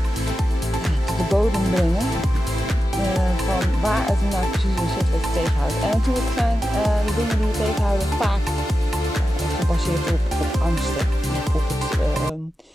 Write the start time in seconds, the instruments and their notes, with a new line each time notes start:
Already playing: string section C3 A3 E4, steel-string acoustic guitar E3 A3 C4 A4, supersaw synth C4 E4 A4, grand piano A5
0.04 closed hi-hat, cabasa, high woodblock
0.16 analog synth bass A1, open hi-hat, cabasa
0.26 steel-string acoustic guitar E3 A3 C4 G4, closed hi-hat, cabasa
0.39 supersaw synth C4 E4 A4, grand piano A5, kick, closed hi-hat, ride, cabasa
0.51 closed hi-hat, cabasa
0.62 analog synth bass A1, open hi-hat, cabasa
0.73 supersaw synth C4 E4 A4, grand piano A5, closed hi-hat, cabasa
0.85 kick, clap, closed hi-hat, ride, cabasa
0.97 closed hi-hat
1.08 analog synth bass A1, supersaw synth C4 E4 A4, grand piano A5, open hi-hat, cabasa, high woodblock
1.20 supersaw synth C4 E4 A4, grand piano A5, closed hi-hat, cabasa
1.30 steel-string acoustic guitar E3 A3 C4 A4, kick, closed hi-hat, ride, cabasa
1.43 closed hi-hat, cabasa
1.54 analog synth bass A1, supersaw synth C4 E4 A4, grand piano A5, open hi-hat, cabasa, high woodblock
1.66 closed hi-hat, cabasa
1.77 kick, clap, closed hi-hat, ride, cabasa
1.89 closed hi-hat, cabasa
2.01 analog synth bass A1, open hi-hat, cabasa
2.11 steel-string acoustic guitar E3 A3 C4 G4, closed hi-hat, cabasa
2.23 supersaw synth C4 E4 C5, grand piano C6, kick, closed hi-hat, ride, cabasa
2.35 clap, closed hi-hat, cabasa
2.47 analog synth bass A1, open hi-hat, cabasa
2.58 closed hi-hat, cabasa
2.70 kick, clap, closed hi-hat, ride, cabasa
2.81 closed hi-hat
2.93 analog synth bass A1, supersaw synth C4 E4 G4, grand piano G5, open hi-hat, cabasa
3.05 closed hi-hat, cabasa
3.15 steel-string acoustic guitar E3 A3 C4 A4, supersaw synth C4 E4 A4, grand piano A5, kick, closed hi-hat, ride, cabasa
3.28 closed hi-hat, cabasa
3.39 analog synth bass A1, open hi-hat, cabasa, high woodblock
3.51 closed hi-hat, cabasa
3.62 kick, clap, closed hi-hat, ride, cabasa
3.74 closed hi-hat, cabasa, high woodblock
3.85 analog synth bass A1, open hi-hat, cabasa
3.96 steel-string acoustic guitar E3 A3 C4 G4, closed hi-hat, cabasa
4.08 supersaw synth C4 E4 A4, grand piano A5, kick, closed hi-hat, ride, cabasa
4.20 closed hi-hat, cabasa
4.31 analog synth bass A1, open hi-hat, cabasa
4.43 supersaw synth C4 E4 A4, grand piano A5, closed hi-hat, cabasa
4.54 kick, clap, closed hi-hat, ride, cabasa
4.66 closed hi-hat
4.77 analog synth bass A1, supersaw synth C4 E4 A4, grand piano A5, open hi-hat, cabasa, high woodblock
4.89 supersaw synth C4 E4 A4, grand piano A5, closed hi-hat, cabasa
4.99 steel-string acoustic guitar E3 A3 C4 A4, kick, closed hi-hat, ride, cabasa
5.12 closed hi-hat, cabasa
5.24 analog synth bass A1, supersaw synth C4 E4 A4, grand piano A5, open hi-hat, cabasa, high woodblock
5.35 closed hi-hat, cabasa
5.47 kick, clap, closed hi-hat, ride, cabasa
5.58 closed hi-hat, cabasa
5.70 analog synth bass A1, open hi-hat, cabasa
5.80 steel-string acoustic guitar E3 A3 C4 G4, closed hi-hat, cabasa
5.93 supersaw synth C4 E4 C5, grand piano C6, kick, closed hi-hat, ride, cabasa
6.04 clap, closed hi-hat, cabasa
6.16 analog synth bass A1, open hi-hat, cabasa
6.28 closed hi-hat, cabasa
6.39 kick, clap, closed hi-hat, ride, cabasa
6.51 closed hi-hat
6.62 analog synth bass A1, supersaw synth C4 E4 G4, grand piano G5, open hi-hat, cabasa
6.74 closed hi-hat, cabasa
6.84 string section D3 F4, steel-string acoustic guitar F3 A3 D4 A4, supersaw synth D4 F4 A4, grand piano A5, kick, closed hi-hat, ride, cabasa
6.97 closed hi-hat, cabasa
7.08 analog synth bass D2, open hi-hat, cabasa, high woodblock
7.20 closed hi-hat, cabasa
7.31 kick, clap, closed hi-hat, ride, cabasa
7.43 closed hi-hat, cabasa, high woodblock
7.54 analog synth bass D2, open hi-hat, cabasa
7.65 steel-string acoustic guitar F3 A3 D4 G4, closed hi-hat, cabasa
7.77 supersaw synth D4 F4 A4, grand piano A5, kick, closed hi-hat, ride, cabasa
7.89 closed hi-hat, cabasa
8.00 analog synth bass D2, open hi-hat, cabasa
8.12 supersaw synth D4 F4 A4, grand piano A5, closed hi-hat, cabasa
8.23 kick, clap, closed hi-hat, ride, cabasa
8.35 closed hi-hat
8.47 analog synth bass D2, supersaw synth D4 F4 A4, grand piano A5, open hi-hat, cabasa, high woodblock
8.58 supersaw synth D4 F4 A4, grand piano A5, closed hi-hat, cabasa
8.69 steel-string acoustic guitar F3 A3 D4 A4, kick, closed hi-hat, ride, cabasa
8.81 closed hi-hat, cabasa
8.93 analog synth bass D2, supersaw synth D4 F4 A4, grand piano A5, open hi-hat, cabasa, high woodblock
9.04 closed hi-hat, cabasa
9.16 kick, clap, closed hi-hat, ride, cabasa
9.28 closed hi-hat, cabasa
9.39 analog synth bass D2, open hi-hat, cabasa
9.49 steel-string acoustic guitar F3 A3 D4 G4, closed hi-hat, cabasa
9.62 supersaw synth D4 F4 C5, grand piano C6, kick, closed hi-hat, ride, cabasa
9.73 clap, closed hi-hat, cabasa
9.85 analog synth bass D2, open hi-hat, cabasa
9.97 closed hi-hat, cabasa
10.08 kick, clap, closed hi-hat, ride, cabasa
10.20 closed hi-hat
10.31 analog synth bass D2, supersaw synth D4 F4 G4, grand piano G5, open hi-hat, cabasa
10.43 closed hi-hat, cabasa
10.53 steel-string acoustic guitar G3 C4 D4 C5, string section C4 G4, supersaw synth D4 G4 C5, grand piano C6, kick, closed hi-hat, ride, cabasa
10.66 closed hi-hat, cabasa
10.77 analog synth bass C2, open hi-hat, cabasa, high woodblock
10.89 closed hi-hat, cabasa
11.00 kick, clap, closed hi-hat, ride, cabasa
11.12 closed hi-hat, cabasa, high woodblock
11.23 analog synth bass C2, open hi-hat, cabasa
11.34 steel-string acoustic guitar G3 C4 D4 A4, closed hi-hat, cabasa
11.47 supersaw synth D4 G4 C5, grand piano C6, kick, closed hi-hat, ride, cabasa
11.58 closed hi-hat, cabasa
11.70 analog synth bass C2, open hi-hat, cabasa
11.81 supersaw synth D4 G4 C5, grand piano C6, closed hi-hat, cabasa
11.93 kick, clap, closed hi-hat, ride, cabasa
12.04 closed hi-hat
12.16 analog synth bass C2, supersaw synth D4 G4 C5, grand piano C6, open hi-hat, cabasa, high woodblock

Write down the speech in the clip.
ja, tot de bodem brengen eh, van waar het nou precies in zit wat je tegenhoudt. En natuurlijk zijn eh, de dingen die je tegenhouden vaak gebaseerd op, op angsten, op, op het ehm,